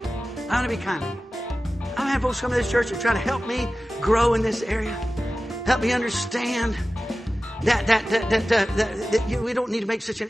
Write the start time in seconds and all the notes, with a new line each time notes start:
0.03 G1 A3 A#3 F4 A4 D5, kick, closed hi-hat
0.22 muted clean electric guitar stroke, snare
0.36 D4, muted fingered electric bass stroke, muted clean electric guitar stroke, closed hi-hat
0.53 G2 A#3 F4 A4 D5, kick
0.68 F2, muted clean electric guitar stroke, snare, closed hi-hat
0.86 A#3 F4 A4 D5
1.01 G2 F4 G4, muted clean electric guitar stroke, closed hi-hat
1.18 muted clean electric guitar stroke
1.32 A#3 F4 A4 E5, closed hi-hat
1.50 D4, kick
1.65 F2, muted clean electric guitar stroke, kick, closed hi-hat
1.80 A#3 F4 A4 D5, snare
1.95 muted clean electric guitar stroke, snare, closed hi-hat
2.15 G2, kick
2.28 A#3 F4 A4 E5, closed hi-hat
2.45 F1, muted clean electric guitar stroke, snare
2.60 G1 A3 A#3 F4 G4 A4 D5, kick, closed hi-hat
2.78 muted clean electric guitar stroke, snare
2.93 F4, muted clean electric guitar stroke, muted fingered electric bass stroke, closed hi-hat
3.10 G2 A#3 F4 A4 D5, kick
3.25 F2 G4, muted clean electric guitar stroke, snare, closed hi-hat
3.42 A#3 F4 A4 D5
3.57 G2 F4 A#4, muted clean electric guitar stroke, kick, closed hi-hat
3.74 muted clean electric guitar stroke
3.89 A#3 F4 G4 A4 E5, closed hi-hat
4.06 kick, snare
4.21 C2 A#4, muted clean electric guitar stroke, kick, closed hi-hat
4.38 muted clean electric guitar stroke, snare
4.52 muted clean electric guitar stroke, snare, closed hi-hat
4.71 kick
4.85 A#3 F4 A4 E5, open hi-hat
5.02 muted clean electric guitar stroke, kick, snare
5.17 G1 A3 A#3 D4 F4 A4 D5, kick, closed hi-hat
5.35 muted clean electric guitar stroke, snare
5.50 F4, muted fingered electric bass stroke, muted clean electric guitar stroke, closed hi-hat
5.66 G2 A#3 F4 A4 D5, kick
5.81 F2 G4, muted clean electric guitar stroke, snare, closed hi-hat
5.99 A#3 F4 A4 D5
6.13 G2 F4, muted clean electric guitar stroke, closed hi-hat
6.31 muted clean electric guitar stroke
6.45 A#3 F4 A4 E5, closed hi-hat
6.63 kick
6.77 F2, muted clean electric guitar stroke, kick, closed hi-hat
6.96 A#3 F4 A4 D5, snare
7.09 muted clean electric guitar stroke, snare, closed hi-hat
7.27 G2, kick
7.42 A#3 F4 A4 E5, closed hi-hat
7.59 F1, muted clean electric guitar stroke, snare
7.73 G1 A#3 F4 A4 D5, kick, closed hi-hat
7.91 muted clean electric guitar stroke, snare
8.05 A3 A#3 F4 G4, muted clean electric guitar stroke, muted fingered electric bass stroke, closed hi-hat
8.21 G2 A#3 F4 A4 D5, kick
8.37 F2, muted clean electric guitar stroke, snare, closed hi-hat
8.54 A#3 F4 A4 D5
8.69 G2 F4 G4, muted clean electric guitar stroke, kick, closed hi-hat
8.86 muted clean electric guitar stroke
9.01 A#3 F4 A4 E5, closed hi-hat
9.18 kick, snare
9.33 C2 G4, muted clean electric guitar stroke, kick, closed hi-hat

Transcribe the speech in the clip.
I want to be kind to you. I've had folks come to this church to try to help me grow in this area, help me understand that, that, that, that, that, that, that you we don't need to make such an